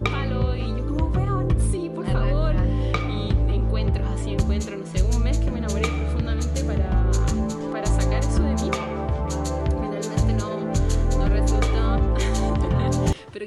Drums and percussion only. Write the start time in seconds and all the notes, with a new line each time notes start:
0.06 cross-stick
0.42 kick
0.99 kick
1.50 kick
2.94 cross-stick
3.31 kick
3.88 kick
4.39 kick, shaker
4.61 shaker
4.96 kick, shaker
5.12 shaker
5.33 shaker
5.69 shaker
5.84 cross-stick, shaker
6.20 kick
6.41 shaker
6.56 shaker
6.77 kick
7.13 shaker
7.28 kick, shaker
7.49 shaker
7.86 shaker
8.00 shaker
8.22 shaker
8.58 shaker
8.73 cross-stick, shaker
9.09 kick
9.30 shaker
9.45 shaker
9.66 kick
10.02 shaker
10.17 kick, shaker
10.39 shaker
10.75 kick, shaker
10.90 shaker
11.11 shaker
11.47 shaker
11.62 cross-stick, shaker
11.98 kick
12.20 shaker
12.35 shaker
12.55 kick
12.92 shaker
13.06 kick, shaker